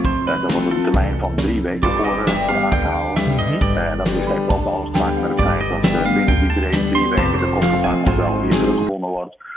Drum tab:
HH |x-xxx-xx|x-xxx-xx|x-xxx-xx|x-xxx-xx|
SD |--o---o-|--o---o-|--o---o-|--o---o-|
BD |o---o---|o---o---|o---o---|o---o---|

HH |x-xxx-xx|
SD |--o---o-|
BD |o---o---|